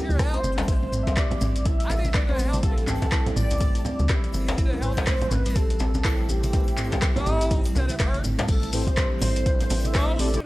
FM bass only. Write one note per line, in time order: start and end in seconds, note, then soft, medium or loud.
0.10 0.18 D2 loud
0.44 0.65 G1 medium
0.68 1.19 A1 loud
1.17 1.29 C2 medium
1.41 1.87 A1 loud
1.90 2.36 A1 loud
2.39 3.14 A1 medium
3.12 3.24 C2 medium
3.36 3.82 A1 loud
4.00 4.08 D2 medium
4.34 4.55 G1 medium
4.58 5.09 A1 loud
5.07 5.19 C2 medium
5.31 5.77 A1 loud
5.80 6.26 A1 loud
6.29 7.04 A1 medium
7.02 7.14 C2 medium
7.27 7.73 A1 loud
7.75 7.87 C2 loud
8.00 8.21 G1 loud
8.24 8.36 G1 medium
8.49 8.99 A1 loud
8.97 9.09 C2 medium
9.22 9.68 A1 loud
9.70 10.16 A1 loud
10.19 10.40 A1 medium